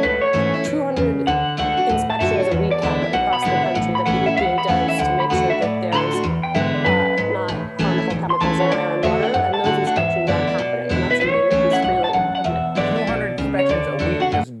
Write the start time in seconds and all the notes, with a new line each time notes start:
0.03 C#2 A2 B4
0.21 C#5, muted upright bass stroke
0.33 G#2 E3 A3 C#4 E4
0.54 C#4 E4
0.65 F#2 B2
0.96 E2 C#3
1.16 muted upright bass stroke
1.27 D2 D3 F#5
1.48 muted upright bass stroke
1.57 C#2 D3 A3 D4 F#4 F#5
1.77 D4 F#4, muted upright bass stroke
1.89 D2 A2
2.09 A5, muted upright bass stroke
2.19 F#2 D3 A3 D4 F#4 E5
2.40 D4 F#4 C#5, muted upright bass stroke
2.51 E2 B4
2.71 D5, muted upright bass stroke
2.82 D2 D3 G#3 B3 E4
3.02 B3 E4, muted upright bass stroke
3.13 B1 B2 F#5
3.33 B5, muted upright bass stroke
3.42 G#1 D3 G#3 B3 E4 F#5
3.63 B3 E4 E5
3.75 A1 A2 F#5
3.95 B5, muted upright bass stroke
4.05 B1 E3 A3 C#4 E4 F#5
4.26 C#4 E4 E5
4.37 C#2 E2 F#5
4.58 B5, muted upright bass stroke
4.68 E2 E3 A3 C#4 E4 F#5
4.88 C#4 E4 E5
4.98 D2 D3 F#5
5.20 B5, muted upright bass stroke
5.30 E2 D3 A3 D4 F#4 F#5
5.50 D4 F#4 E5, muted upright bass stroke
5.61 F#2 A2 D5
5.82 muted upright bass stroke
5.92 D#2 D3 A3 D4 F#4 C6
6.13 D4 F#4
6.24 E2
6.43 G5, muted upright bass stroke
6.54 G#2 D3 G#3 B3 E4 E5
6.74 D5
6.85 F#2 B4
7.07 muted upright bass stroke
7.17 E2 G#2
7.37 muted upright bass stroke
7.48 A1 A2
7.68 muted upright bass stroke
7.79 A#1 E3 A3 C#4 E4
7.98 C#4 E4, muted upright bass stroke
8.10 A1 E2
8.30 C6, muted upright bass stroke
8.40 C#2 E3 A3 C#4 E4 A5
8.60 C#5 F#5
8.72 D2 D3 D5
8.93 muted upright bass stroke
9.03 E2 D3 A3 D4 F#4 E5
9.22 D4 F#4 F#5
9.34 F#2 A2 F#5
9.54 A5, muted upright bass stroke
9.64 A2 D3 A3 D4 F#4 F#5
9.85 D4 F#4 F#5, muted upright bass stroke
9.96 E2 G#2 E5
10.17 muted upright bass stroke
10.27 F#2 D3 G#3 B3 E4 D5
10.47 B3 E4
10.58 G#2 B2
10.79 muted upright bass stroke
10.89 E2 D3 G#3 B3 E4
11.10 B3 E4 B4, muted upright bass stroke
11.20 A1 A2 C#5
11.42 muted upright bass stroke
11.51 C#2 E3 A3 C#4 E4
11.71 C#4 E4 F#5
11.82 B1 G#2 F#5
12.03 A5, muted upright bass stroke
12.13 A1 F#2 F#5
12.34 F#5, muted upright bass stroke
12.44 E1 E2 E5
12.66 muted upright bass stroke
12.75 G#1 D3 G#3 B3 E4 D5
12.96 B3 E4
13.07 B1 B2
13.27 muted upright bass stroke
13.38 C#2 C#3
13.58 C#5, muted upright bass stroke
13.69 D2 D3 D5
13.90 muted upright bass stroke
13.99 E2 D3 A3 D4 F#4
14.20 D4 F#4 F#5
14.32 F#2 A2 F#5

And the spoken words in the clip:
200 inspections a week happen across the country that the EPA does to make sure that there's uh, not harmful chemicals in our air and water, and those inspections aren't happening. And that's something that he's freely admitted. 200 inspections a week just